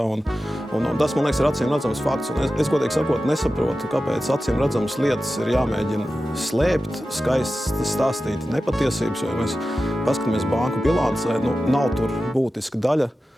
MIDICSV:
0, 0, Header, 1, 7, 480
1, 0, Start_track
1, 0, Tempo, 528169
1, 235, Time_signature, 2, 2, 24, 8
1, 7435, Tempo, 533333
1, 11188, End_track
2, 0, Start_track
2, 0, Title_t, "Trumpet"
2, 0, Program_c, 0, 56
2, 261, Note_on_c, 0, 66, 98
2, 315, Note_off_c, 0, 66, 0
2, 391, Note_on_c, 0, 68, 81
2, 604, Note_off_c, 0, 68, 0
2, 612, Note_on_c, 0, 72, 74
2, 719, Note_on_c, 0, 75, 90
2, 733, Note_off_c, 0, 72, 0
2, 841, Note_on_c, 0, 73, 82
2, 854, Note_off_c, 0, 75, 0
2, 1081, Note_on_c, 0, 75, 79
2, 1095, Note_off_c, 0, 73, 0
2, 1176, Note_on_c, 0, 73, 110
2, 1190, Note_off_c, 0, 75, 0
2, 1314, Note_off_c, 0, 73, 0
2, 1320, Note_on_c, 0, 69, 79
2, 1545, Note_on_c, 0, 68, 77
2, 1559, Note_off_c, 0, 69, 0
2, 1659, Note_off_c, 0, 68, 0
2, 1664, Note_on_c, 0, 66, 77
2, 1752, Note_on_c, 0, 64, 66
2, 1766, Note_off_c, 0, 66, 0
2, 1791, Note_on_c, 0, 66, 93
2, 1805, Note_off_c, 0, 64, 0
2, 2108, Note_on_c, 0, 68, 119
2, 2122, Note_off_c, 0, 66, 0
2, 2261, Note_on_c, 0, 72, 99
2, 2275, Note_off_c, 0, 68, 0
2, 2379, Note_on_c, 0, 73, 97
2, 2393, Note_off_c, 0, 72, 0
2, 2611, Note_on_c, 0, 75, 94
2, 2624, Note_off_c, 0, 73, 0
2, 2727, Note_on_c, 0, 73, 85
2, 2741, Note_off_c, 0, 75, 0
2, 2962, Note_on_c, 0, 72, 78
2, 2976, Note_off_c, 0, 73, 0
2, 3063, Note_off_c, 0, 72, 0
2, 3068, Note_on_c, 0, 69, 102
2, 3138, Note_off_c, 0, 69, 0
2, 3221, Note_on_c, 0, 68, 82
2, 3323, Note_on_c, 0, 69, 79
2, 3336, Note_off_c, 0, 68, 0
2, 3556, Note_on_c, 0, 68, 88
2, 3570, Note_off_c, 0, 69, 0
2, 3808, Note_on_c, 0, 66, 77
2, 3822, Note_off_c, 0, 68, 0
2, 4035, Note_off_c, 0, 66, 0
2, 4041, Note_on_c, 0, 66, 94
2, 4178, Note_on_c, 0, 68, 82
2, 4192, Note_off_c, 0, 66, 0
2, 4432, Note_off_c, 0, 68, 0
2, 4443, Note_on_c, 0, 72, 79
2, 4536, Note_on_c, 0, 75, 83
2, 4550, Note_off_c, 0, 72, 0
2, 4679, Note_on_c, 0, 73, 75
2, 4693, Note_off_c, 0, 75, 0
2, 4905, Note_on_c, 0, 75, 78
2, 4918, Note_off_c, 0, 73, 0
2, 5016, Note_off_c, 0, 75, 0
2, 5021, Note_on_c, 0, 73, 110
2, 5155, Note_on_c, 0, 69, 90
2, 5169, Note_off_c, 0, 73, 0
2, 5402, Note_on_c, 0, 68, 69
2, 5415, Note_off_c, 0, 69, 0
2, 5528, Note_on_c, 0, 66, 84
2, 5541, Note_off_c, 0, 68, 0
2, 5860, Note_off_c, 0, 66, 0
2, 6000, Note_on_c, 0, 66, 90
2, 6121, Note_off_c, 0, 66, 0
2, 6406, Note_on_c, 0, 72, 77
2, 6501, Note_on_c, 0, 75, 86
2, 6515, Note_off_c, 0, 72, 0
2, 6639, Note_on_c, 0, 73, 70
2, 6653, Note_off_c, 0, 75, 0
2, 6727, Note_on_c, 0, 72, 81
2, 6741, Note_off_c, 0, 73, 0
2, 6962, Note_off_c, 0, 72, 0
2, 6979, Note_on_c, 0, 68, 100
2, 7653, Note_off_c, 0, 68, 0
2, 7931, Note_on_c, 0, 73, 119
2, 8036, Note_off_c, 0, 73, 0
2, 8168, Note_on_c, 0, 69, 91
2, 8385, Note_off_c, 0, 69, 0
2, 8412, Note_on_c, 0, 68, 86
2, 8652, Note_on_c, 0, 66, 88
2, 8665, Note_off_c, 0, 68, 0
2, 8897, Note_on_c, 0, 68, 109
2, 8911, Note_off_c, 0, 66, 0
2, 9125, Note_on_c, 0, 69, 94
2, 9138, Note_off_c, 0, 68, 0
2, 9353, Note_off_c, 0, 69, 0
2, 9358, Note_on_c, 0, 69, 92
2, 9803, Note_off_c, 0, 69, 0
2, 9836, Note_on_c, 0, 73, 123
2, 10091, Note_on_c, 0, 69, 99
2, 10104, Note_off_c, 0, 73, 0
2, 10324, Note_off_c, 0, 69, 0
2, 10334, Note_on_c, 0, 68, 83
2, 10574, Note_on_c, 0, 66, 93
2, 10587, Note_off_c, 0, 68, 0
2, 10817, Note_on_c, 0, 68, 121
2, 10831, Note_off_c, 0, 66, 0
2, 11062, Note_on_c, 0, 69, 99
2, 11076, Note_off_c, 0, 68, 0
2, 11188, Note_off_c, 0, 69, 0
2, 11188, End_track
3, 0, Start_track
3, 0, Title_t, "Flugelhorn"
3, 0, Program_c, 1, 56
3, 228, Note_on_c, 1, 63, 71
3, 290, Note_off_c, 1, 63, 0
3, 375, Note_on_c, 1, 64, 59
3, 595, Note_off_c, 1, 64, 0
3, 619, Note_on_c, 1, 68, 65
3, 699, Note_on_c, 1, 72, 87
3, 713, Note_off_c, 1, 68, 0
3, 842, Note_on_c, 1, 69, 81
3, 856, Note_off_c, 1, 72, 0
3, 1085, Note_on_c, 1, 72, 77
3, 1099, Note_off_c, 1, 69, 0
3, 1181, Note_on_c, 1, 69, 93
3, 1194, Note_off_c, 1, 72, 0
3, 1311, Note_off_c, 1, 69, 0
3, 1317, Note_on_c, 1, 66, 65
3, 1551, Note_on_c, 1, 64, 62
3, 1565, Note_off_c, 1, 66, 0
3, 1644, Note_off_c, 1, 64, 0
3, 1649, Note_on_c, 1, 61, 82
3, 1749, Note_off_c, 1, 61, 0
3, 1749, Note_on_c, 1, 61, 62
3, 1797, Note_on_c, 1, 63, 87
3, 1810, Note_off_c, 1, 61, 0
3, 2117, Note_off_c, 1, 63, 0
3, 2117, Note_on_c, 1, 63, 80
3, 2268, Note_on_c, 1, 68, 70
3, 2282, Note_off_c, 1, 63, 0
3, 2353, Note_on_c, 1, 69, 76
3, 2366, Note_off_c, 1, 68, 0
3, 2602, Note_on_c, 1, 72, 86
3, 2615, Note_off_c, 1, 69, 0
3, 2746, Note_on_c, 1, 69, 73
3, 2759, Note_off_c, 1, 72, 0
3, 2980, Note_on_c, 1, 68, 64
3, 2994, Note_off_c, 1, 69, 0
3, 3072, Note_off_c, 1, 68, 0
3, 3078, Note_on_c, 1, 66, 80
3, 3146, Note_off_c, 1, 66, 0
3, 3203, Note_on_c, 1, 64, 62
3, 3301, Note_on_c, 1, 66, 71
3, 3314, Note_off_c, 1, 64, 0
3, 3554, Note_on_c, 1, 61, 72
3, 3567, Note_off_c, 1, 66, 0
3, 3796, Note_on_c, 1, 63, 69
3, 3809, Note_off_c, 1, 61, 0
3, 4029, Note_off_c, 1, 63, 0
3, 4035, Note_on_c, 1, 63, 76
3, 4167, Note_on_c, 1, 64, 61
3, 4180, Note_off_c, 1, 63, 0
3, 4402, Note_off_c, 1, 64, 0
3, 4408, Note_on_c, 1, 68, 68
3, 4513, Note_on_c, 1, 72, 81
3, 4527, Note_off_c, 1, 68, 0
3, 4668, Note_on_c, 1, 69, 68
3, 4681, Note_off_c, 1, 72, 0
3, 4902, Note_on_c, 1, 72, 63
3, 4916, Note_off_c, 1, 69, 0
3, 4999, Note_off_c, 1, 72, 0
3, 5004, Note_on_c, 1, 69, 85
3, 5149, Note_on_c, 1, 66, 62
3, 5162, Note_off_c, 1, 69, 0
3, 5404, Note_on_c, 1, 64, 61
3, 5418, Note_off_c, 1, 66, 0
3, 5502, Note_on_c, 1, 61, 74
3, 5516, Note_off_c, 1, 64, 0
3, 5857, Note_off_c, 1, 61, 0
3, 6003, Note_on_c, 1, 63, 69
3, 6122, Note_off_c, 1, 63, 0
3, 6388, Note_on_c, 1, 68, 72
3, 6498, Note_on_c, 1, 72, 87
3, 6511, Note_off_c, 1, 68, 0
3, 6626, Note_on_c, 1, 69, 78
3, 6640, Note_off_c, 1, 72, 0
3, 6728, Note_on_c, 1, 68, 77
3, 6742, Note_off_c, 1, 69, 0
3, 6950, Note_off_c, 1, 68, 0
3, 6956, Note_on_c, 1, 63, 73
3, 7641, Note_off_c, 1, 63, 0
3, 7922, Note_on_c, 1, 69, 87
3, 8029, Note_off_c, 1, 69, 0
3, 8169, Note_on_c, 1, 66, 73
3, 8385, Note_off_c, 1, 66, 0
3, 8403, Note_on_c, 1, 64, 90
3, 8629, Note_on_c, 1, 63, 77
3, 8642, Note_off_c, 1, 64, 0
3, 8862, Note_on_c, 1, 64, 78
3, 8876, Note_off_c, 1, 63, 0
3, 9118, Note_on_c, 1, 66, 69
3, 9131, Note_off_c, 1, 64, 0
3, 9352, Note_off_c, 1, 66, 0
3, 9357, Note_on_c, 1, 64, 86
3, 9803, Note_off_c, 1, 64, 0
3, 9845, Note_on_c, 1, 69, 96
3, 10111, Note_on_c, 1, 66, 78
3, 10125, Note_off_c, 1, 69, 0
3, 10332, Note_off_c, 1, 66, 0
3, 10337, Note_on_c, 1, 64, 81
3, 10575, Note_on_c, 1, 63, 70
3, 10589, Note_off_c, 1, 64, 0
3, 10806, Note_on_c, 1, 64, 77
3, 10820, Note_off_c, 1, 63, 0
3, 11051, Note_on_c, 1, 66, 73
3, 11065, Note_off_c, 1, 64, 0
3, 11188, Note_off_c, 1, 66, 0
3, 11188, End_track
4, 0, Start_track
4, 0, Title_t, "Trombone"
4, 0, Program_c, 2, 57
4, 483, Note_on_c, 2, 60, 49
4, 578, Note_off_c, 2, 60, 0
4, 963, Note_on_c, 2, 60, 56
4, 1057, Note_off_c, 2, 60, 0
4, 1451, Note_on_c, 2, 61, 62
4, 1544, Note_off_c, 2, 61, 0
4, 1921, Note_on_c, 2, 61, 63
4, 2016, Note_off_c, 2, 61, 0
4, 2412, Note_on_c, 2, 60, 61
4, 2504, Note_off_c, 2, 60, 0
4, 2879, Note_on_c, 2, 60, 63
4, 2974, Note_off_c, 2, 60, 0
4, 3350, Note_on_c, 2, 61, 49
4, 3446, Note_off_c, 2, 61, 0
4, 3829, Note_on_c, 2, 61, 52
4, 3926, Note_off_c, 2, 61, 0
4, 4329, Note_on_c, 2, 60, 55
4, 4422, Note_off_c, 2, 60, 0
4, 4799, Note_on_c, 2, 60, 53
4, 4894, Note_off_c, 2, 60, 0
4, 5286, Note_on_c, 2, 61, 56
4, 5379, Note_off_c, 2, 61, 0
4, 5767, Note_on_c, 2, 61, 62
4, 5860, Note_off_c, 2, 61, 0
4, 6263, Note_on_c, 2, 60, 63
4, 6353, Note_off_c, 2, 60, 0
4, 6716, Note_on_c, 2, 60, 56
4, 6812, Note_off_c, 2, 60, 0
4, 7199, Note_on_c, 2, 60, 54
4, 7295, Note_off_c, 2, 60, 0
4, 7683, Note_on_c, 2, 60, 51
4, 7778, Note_off_c, 2, 60, 0
4, 7924, Note_on_c, 2, 61, 66
4, 9802, Note_off_c, 2, 61, 0
4, 9833, Note_on_c, 2, 61, 75
4, 11188, Note_off_c, 2, 61, 0
4, 11188, End_track
5, 0, Start_track
5, 0, Title_t, "Euphonium"
5, 0, Program_c, 3, 58
5, 497, Note_on_c, 3, 56, 59
5, 589, Note_off_c, 3, 56, 0
5, 966, Note_on_c, 3, 56, 54
5, 1060, Note_off_c, 3, 56, 0
5, 1451, Note_on_c, 3, 57, 65
5, 1544, Note_off_c, 3, 57, 0
5, 1922, Note_on_c, 3, 57, 62
5, 2017, Note_off_c, 3, 57, 0
5, 2401, Note_on_c, 3, 56, 61
5, 2496, Note_off_c, 3, 56, 0
5, 2875, Note_on_c, 3, 56, 54
5, 2971, Note_off_c, 3, 56, 0
5, 3353, Note_on_c, 3, 57, 61
5, 3449, Note_off_c, 3, 57, 0
5, 3844, Note_on_c, 3, 57, 53
5, 3938, Note_off_c, 3, 57, 0
5, 4317, Note_on_c, 3, 56, 54
5, 4412, Note_off_c, 3, 56, 0
5, 4809, Note_on_c, 3, 56, 57
5, 4902, Note_off_c, 3, 56, 0
5, 5285, Note_on_c, 3, 57, 65
5, 5378, Note_off_c, 3, 57, 0
5, 5763, Note_on_c, 3, 57, 57
5, 5857, Note_off_c, 3, 57, 0
5, 6245, Note_on_c, 3, 56, 57
5, 6339, Note_off_c, 3, 56, 0
5, 6727, Note_on_c, 3, 56, 60
5, 6821, Note_off_c, 3, 56, 0
5, 7198, Note_on_c, 3, 56, 57
5, 7295, Note_off_c, 3, 56, 0
5, 7685, Note_on_c, 3, 56, 45
5, 7779, Note_off_c, 3, 56, 0
5, 7923, Note_on_c, 3, 57, 65
5, 9802, Note_off_c, 3, 57, 0
5, 9845, Note_on_c, 3, 57, 78
5, 11188, Note_off_c, 3, 57, 0
5, 11188, End_track
6, 0, Start_track
6, 0, Title_t, "Tuba"
6, 0, Program_c, 4, 58
6, 234, Note_on_c, 4, 32, 105
6, 499, Note_off_c, 4, 32, 0
6, 712, Note_on_c, 4, 39, 82
6, 977, Note_off_c, 4, 39, 0
6, 1198, Note_on_c, 4, 30, 113
6, 1461, Note_off_c, 4, 30, 0
6, 1675, Note_on_c, 4, 37, 89
6, 1939, Note_off_c, 4, 37, 0
6, 2151, Note_on_c, 4, 32, 114
6, 2416, Note_off_c, 4, 32, 0
6, 2627, Note_on_c, 4, 39, 83
6, 2892, Note_off_c, 4, 39, 0
6, 3098, Note_on_c, 4, 30, 107
6, 3366, Note_off_c, 4, 30, 0
6, 3598, Note_on_c, 4, 30, 80
6, 3860, Note_off_c, 4, 30, 0
6, 4072, Note_on_c, 4, 32, 112
6, 4336, Note_off_c, 4, 32, 0
6, 4566, Note_on_c, 4, 32, 79
6, 4826, Note_off_c, 4, 32, 0
6, 5036, Note_on_c, 4, 30, 111
6, 5299, Note_off_c, 4, 30, 0
6, 5523, Note_on_c, 4, 39, 91
6, 5784, Note_off_c, 4, 39, 0
6, 6004, Note_on_c, 4, 32, 104
6, 6266, Note_off_c, 4, 32, 0
6, 6489, Note_on_c, 4, 39, 95
6, 6750, Note_off_c, 4, 39, 0
6, 6961, Note_on_c, 4, 32, 106
6, 7225, Note_off_c, 4, 32, 0
6, 7442, Note_on_c, 4, 39, 74
6, 7704, Note_off_c, 4, 39, 0
6, 7922, Note_on_c, 4, 33, 107
6, 8184, Note_off_c, 4, 33, 0
6, 8400, Note_on_c, 4, 40, 85
6, 8662, Note_off_c, 4, 40, 0
6, 8885, Note_on_c, 4, 33, 103
6, 9146, Note_off_c, 4, 33, 0
6, 9355, Note_on_c, 4, 40, 93
6, 9619, Note_off_c, 4, 40, 0
6, 9842, Note_on_c, 4, 33, 114
6, 10105, Note_off_c, 4, 33, 0
6, 10323, Note_on_c, 4, 40, 93
6, 10586, Note_off_c, 4, 40, 0
6, 10803, Note_on_c, 4, 33, 104
6, 11067, Note_off_c, 4, 33, 0
6, 11188, End_track
7, 0, Start_track
7, 0, Title_t, "Drums"
7, 242, Note_on_c, 9, 36, 97
7, 333, Note_off_c, 9, 36, 0
7, 373, Note_on_c, 9, 38, 26
7, 464, Note_off_c, 9, 38, 0
7, 480, Note_on_c, 9, 38, 33
7, 571, Note_off_c, 9, 38, 0
7, 605, Note_on_c, 9, 38, 26
7, 696, Note_off_c, 9, 38, 0
7, 713, Note_on_c, 9, 38, 27
7, 804, Note_off_c, 9, 38, 0
7, 850, Note_on_c, 9, 38, 28
7, 941, Note_off_c, 9, 38, 0
7, 956, Note_on_c, 9, 38, 28
7, 1047, Note_off_c, 9, 38, 0
7, 1198, Note_on_c, 9, 36, 83
7, 1289, Note_off_c, 9, 36, 0
7, 1321, Note_on_c, 9, 38, 24
7, 1412, Note_off_c, 9, 38, 0
7, 1429, Note_on_c, 9, 38, 26
7, 1520, Note_off_c, 9, 38, 0
7, 1560, Note_on_c, 9, 38, 27
7, 1651, Note_off_c, 9, 38, 0
7, 1666, Note_on_c, 9, 38, 24
7, 1757, Note_off_c, 9, 38, 0
7, 1800, Note_on_c, 9, 38, 25
7, 1891, Note_off_c, 9, 38, 0
7, 1910, Note_on_c, 9, 38, 26
7, 2001, Note_off_c, 9, 38, 0
7, 2152, Note_on_c, 9, 36, 97
7, 2243, Note_off_c, 9, 36, 0
7, 2385, Note_on_c, 9, 38, 30
7, 2476, Note_off_c, 9, 38, 0
7, 2525, Note_on_c, 9, 38, 25
7, 2616, Note_off_c, 9, 38, 0
7, 2627, Note_on_c, 9, 38, 22
7, 2718, Note_off_c, 9, 38, 0
7, 2758, Note_on_c, 9, 38, 22
7, 2849, Note_off_c, 9, 38, 0
7, 2867, Note_on_c, 9, 38, 27
7, 2957, Note_off_c, 9, 38, 0
7, 3109, Note_on_c, 9, 36, 88
7, 3200, Note_off_c, 9, 36, 0
7, 3356, Note_on_c, 9, 38, 30
7, 3447, Note_off_c, 9, 38, 0
7, 3489, Note_on_c, 9, 38, 23
7, 3580, Note_off_c, 9, 38, 0
7, 3591, Note_on_c, 9, 38, 25
7, 3682, Note_off_c, 9, 38, 0
7, 3733, Note_on_c, 9, 38, 23
7, 3824, Note_off_c, 9, 38, 0
7, 3837, Note_on_c, 9, 38, 24
7, 3928, Note_off_c, 9, 38, 0
7, 3971, Note_on_c, 9, 38, 25
7, 4062, Note_off_c, 9, 38, 0
7, 4071, Note_on_c, 9, 36, 86
7, 4162, Note_off_c, 9, 36, 0
7, 4208, Note_on_c, 9, 38, 24
7, 4299, Note_off_c, 9, 38, 0
7, 4307, Note_on_c, 9, 38, 29
7, 4398, Note_off_c, 9, 38, 0
7, 4450, Note_on_c, 9, 38, 25
7, 4541, Note_off_c, 9, 38, 0
7, 4558, Note_on_c, 9, 38, 23
7, 4649, Note_off_c, 9, 38, 0
7, 4694, Note_on_c, 9, 38, 22
7, 4785, Note_off_c, 9, 38, 0
7, 4793, Note_on_c, 9, 38, 29
7, 4884, Note_off_c, 9, 38, 0
7, 5037, Note_on_c, 9, 36, 91
7, 5128, Note_off_c, 9, 36, 0
7, 5175, Note_on_c, 9, 38, 21
7, 5266, Note_off_c, 9, 38, 0
7, 5288, Note_on_c, 9, 38, 28
7, 5379, Note_off_c, 9, 38, 0
7, 5424, Note_on_c, 9, 38, 24
7, 5515, Note_off_c, 9, 38, 0
7, 5530, Note_on_c, 9, 38, 26
7, 5621, Note_off_c, 9, 38, 0
7, 5674, Note_on_c, 9, 38, 26
7, 5765, Note_off_c, 9, 38, 0
7, 5773, Note_on_c, 9, 38, 28
7, 5864, Note_off_c, 9, 38, 0
7, 6004, Note_on_c, 9, 36, 82
7, 6095, Note_off_c, 9, 36, 0
7, 6155, Note_on_c, 9, 38, 23
7, 6246, Note_off_c, 9, 38, 0
7, 6250, Note_on_c, 9, 38, 27
7, 6341, Note_off_c, 9, 38, 0
7, 6388, Note_on_c, 9, 38, 25
7, 6479, Note_off_c, 9, 38, 0
7, 6505, Note_on_c, 9, 38, 23
7, 6596, Note_off_c, 9, 38, 0
7, 6639, Note_on_c, 9, 38, 22
7, 6730, Note_off_c, 9, 38, 0
7, 6731, Note_on_c, 9, 38, 26
7, 6822, Note_off_c, 9, 38, 0
7, 6969, Note_on_c, 9, 36, 88
7, 7060, Note_off_c, 9, 36, 0
7, 7118, Note_on_c, 9, 38, 24
7, 7209, Note_off_c, 9, 38, 0
7, 7215, Note_on_c, 9, 38, 30
7, 7305, Note_off_c, 9, 38, 0
7, 7453, Note_on_c, 9, 38, 23
7, 7543, Note_off_c, 9, 38, 0
7, 7581, Note_on_c, 9, 38, 27
7, 7671, Note_off_c, 9, 38, 0
7, 7684, Note_on_c, 9, 38, 24
7, 7774, Note_off_c, 9, 38, 0
7, 7824, Note_on_c, 9, 38, 28
7, 7914, Note_off_c, 9, 38, 0
7, 7921, Note_on_c, 9, 36, 87
7, 8011, Note_off_c, 9, 36, 0
7, 8166, Note_on_c, 9, 38, 29
7, 8256, Note_off_c, 9, 38, 0
7, 8289, Note_on_c, 9, 38, 23
7, 8379, Note_off_c, 9, 38, 0
7, 8396, Note_on_c, 9, 38, 23
7, 8486, Note_off_c, 9, 38, 0
7, 8531, Note_on_c, 9, 38, 26
7, 8621, Note_off_c, 9, 38, 0
7, 8634, Note_on_c, 9, 38, 25
7, 8724, Note_off_c, 9, 38, 0
7, 8871, Note_on_c, 9, 36, 104
7, 8961, Note_off_c, 9, 36, 0
7, 9127, Note_on_c, 9, 38, 28
7, 9217, Note_off_c, 9, 38, 0
7, 9253, Note_on_c, 9, 38, 25
7, 9343, Note_off_c, 9, 38, 0
7, 9364, Note_on_c, 9, 38, 25
7, 9454, Note_off_c, 9, 38, 0
7, 9501, Note_on_c, 9, 38, 26
7, 9591, Note_off_c, 9, 38, 0
7, 9602, Note_on_c, 9, 38, 26
7, 9692, Note_off_c, 9, 38, 0
7, 9835, Note_on_c, 9, 36, 91
7, 9925, Note_off_c, 9, 36, 0
7, 10089, Note_on_c, 9, 38, 32
7, 10179, Note_off_c, 9, 38, 0
7, 10226, Note_on_c, 9, 38, 23
7, 10316, Note_off_c, 9, 38, 0
7, 10337, Note_on_c, 9, 38, 26
7, 10427, Note_off_c, 9, 38, 0
7, 10465, Note_on_c, 9, 38, 27
7, 10555, Note_off_c, 9, 38, 0
7, 10567, Note_on_c, 9, 38, 28
7, 10657, Note_off_c, 9, 38, 0
7, 10802, Note_on_c, 9, 36, 107
7, 10892, Note_off_c, 9, 36, 0
7, 10946, Note_on_c, 9, 38, 26
7, 11036, Note_off_c, 9, 38, 0
7, 11056, Note_on_c, 9, 38, 31
7, 11146, Note_off_c, 9, 38, 0
7, 11188, End_track
0, 0, End_of_file